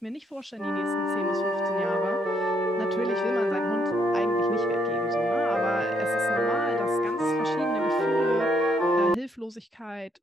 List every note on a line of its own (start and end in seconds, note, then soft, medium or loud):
0.59 2.21 G3 soft
0.59 1.22 D4 soft
0.59 3.87 D5 soft
0.59 2.21 A#5 soft
1.21 1.44 F4 soft
1.43 1.85 G4 soft
1.83 2.24 A#4 soft
2.25 3.10 F#3 soft
2.25 2.66 A4 soft
2.25 3.06 A5 soft
2.66 3.07 A4 soft
3.08 3.94 G3 soft
3.08 3.49 G4 soft
3.08 3.92 A#5 soft
3.51 3.93 D4 soft
3.91 5.55 A#2 soft
3.91 4.53 F4 soft
3.91 5.52 D5 soft
3.91 6.93 F5 soft
4.51 4.74 A4 soft
4.72 5.12 A#4 soft
5.13 5.54 D5 medium
5.54 6.36 A2 soft
5.54 5.95 C5 medium
5.54 6.38 D#5 soft
5.95 6.38 C5 medium
6.36 7.03 A#2 soft
6.36 6.79 A#4 medium
6.36 7.01 D5 soft
6.77 7.17 F4 soft
7.18 7.57 D#3 soft
7.18 7.61 D#4 medium
7.18 7.41 D#5 soft
7.18 7.56 G5 soft
7.39 7.60 D5 soft
7.58 8.02 D#4 soft
7.58 7.80 C5 soft
7.58 7.98 G5 soft
7.78 8.01 F4 medium
7.78 7.99 A#4 soft
7.99 8.40 E3 soft
7.99 8.38 G4 medium
7.99 8.22 A#4 soft
7.99 8.39 A#5 soft
8.20 8.41 C5 soft
8.39 8.80 E4 soft
8.39 8.79 A#4 medium
8.39 8.60 C#5 soft
8.39 8.79 G5 soft
8.61 8.70 C#5 soft
8.79 9.14 F3 soft
8.79 9.14 F4 medium
8.79 9.14 D5 soft
8.79 8.99 A5 soft
9.00 9.14 A5 soft